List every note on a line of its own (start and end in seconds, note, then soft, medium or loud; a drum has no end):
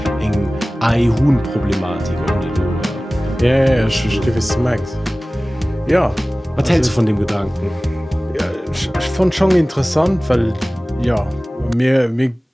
0.05 0.27 C#2 loud
0.05 2.26 D#3 medium
0.05 2.26 G3 medium
0.05 2.26 C4 medium
0.05 2.24 D#4 medium
0.05 2.24 F4 medium
0.05 2.26 F4 medium
0.05 2.24 G4 medium
0.05 2.24 C5 medium
0.05 kick loud
0.05 closed hi-hat medium
0.05 low conga medium
0.21 muted conga soft
0.33 0.55 C#2 medium
0.33 kick loud
0.33 closed hi-hat medium
0.33 high conga medium
0.48 high conga medium
0.61 snare loud
0.61 clap loud
0.61 closed hi-hat loud
0.61 high conga medium
0.75 muted conga soft
0.89 1.10 C2 loud
0.89 kick medium
0.89 closed hi-hat medium
1.17 kick loud
1.17 closed hi-hat loud
1.17 muted conga soft
1.32 1.42 A#1 loud
1.32 muted conga soft
1.45 closed hi-hat medium
1.45 high conga medium
1.59 1.69 C2 medium
1.72 snare loud
1.72 clap medium
1.72 closed hi-hat medium
1.88 muted conga soft
1.88 high conga medium
2.00 2.21 E1 medium
2.00 open hi-hat medium
2.00 low conga medium
2.27 2.49 F1 loud
2.27 4.48 D#3 medium
2.27 4.48 G#3 medium
2.27 4.46 D#4 medium
2.27 4.46 G4 medium
2.27 4.47 G#4 medium
2.27 4.47 C5 medium
2.27 4.48 G5 medium
2.27 kick loud
2.27 closed hi-hat loud
2.27 muted conga soft
2.27 low conga medium
2.42 closed hi-hat medium
2.56 2.77 F1 medium
2.56 kick loud
2.56 closed hi-hat medium
2.56 high conga medium
2.71 high conga medium
2.83 snare loud
2.83 clap loud
2.83 closed hi-hat loud
2.83 muted conga soft
2.83 high conga medium
2.98 muted conga soft
3.11 3.32 G#1 medium
3.11 kick medium
3.11 open hi-hat medium
3.26 low conga medium
3.39 3.60 F1 loud
3.39 kick loud
3.39 closed hi-hat loud
3.39 muted conga soft
3.54 muted conga soft
3.67 3.88 G#1 medium
3.67 kick loud
3.67 closed hi-hat medium
3.67 high conga medium
3.95 4.16 A#1 loud
3.95 closed hi-hat medium
3.95 high tom medium
3.95 muted conga soft
4.09 closed hi-hat soft
4.09 mid tom medium
4.09 muted conga soft
4.09 high conga medium
4.22 4.44 E1 medium
4.22 mid tom loud
4.22 open hi-hat medium
4.22 low conga medium
4.37 floor tom medium
4.50 4.82 F1 medium
4.50 8.90 D#4 medium
4.50 8.91 G4 medium
4.50 8.91 G#4 medium
4.50 8.91 C5 medium
4.50 kick loud
4.50 closed hi-hat medium
4.78 closed hi-hat medium
4.93 5.14 G#1 medium
5.06 snare loud
5.06 clap loud
5.06 closed hi-hat medium
5.33 5.63 C2 medium
5.33 closed hi-hat medium
5.61 5.83 G#1 medium
5.61 kick loud
5.61 closed hi-hat medium
5.89 6.10 C2 medium
5.89 kick medium
5.89 closed hi-hat medium
6.17 6.38 C2 medium
6.17 snare loud
6.17 clap medium
6.17 closed hi-hat medium
6.32 closed hi-hat soft
6.45 6.66 E1 medium
6.45 closed hi-hat medium
6.60 kick medium
6.73 6.94 F1 loud
6.73 kick loud
6.73 closed hi-hat medium
7.00 closed hi-hat medium
7.15 7.25 F1 loud
7.28 snare loud
7.28 clap medium
7.28 closed hi-hat medium
7.43 7.53 F1 medium
7.56 7.77 F2 medium
7.56 closed hi-hat medium
7.84 8.05 D#2 medium
7.84 kick loud
7.84 closed hi-hat medium
8.11 8.33 D#2 medium
8.11 kick medium
8.11 closed hi-hat medium
8.39 8.50 F2 medium
8.39 snare loud
8.39 clap medium
8.39 closed hi-hat medium
8.54 closed hi-hat soft
8.67 8.78 F1 medium
8.67 closed hi-hat medium
8.82 8.92 C2 medium
8.82 kick medium
8.94 9.27 C#2 loud
8.94 11.73 D#4 medium
8.94 11.73 F4 medium
8.94 11.73 G4 medium
8.94 11.73 C5 medium
8.94 kick loud
8.94 closed hi-hat medium
9.22 closed hi-hat medium
9.37 9.58 D#2 medium
9.50 snare loud
9.50 clap loud
9.50 closed hi-hat medium
9.78 9.99 F2 medium
9.78 closed hi-hat medium
10.06 10.34 C#2 loud
10.06 kick loud
10.06 closed hi-hat medium
10.34 10.55 F2 medium
10.34 kick medium
10.34 closed hi-hat medium
10.61 10.83 F2 medium
10.61 snare loud
10.61 clap medium
10.61 closed hi-hat medium
10.76 closed hi-hat soft
10.89 11.10 C2 medium
10.89 closed hi-hat medium
11.04 kick medium
11.17 11.38 C#2 medium
11.17 kick loud
11.17 closed hi-hat medium
11.31 closed hi-hat soft
11.44 closed hi-hat medium
11.60 11.69 C#2 medium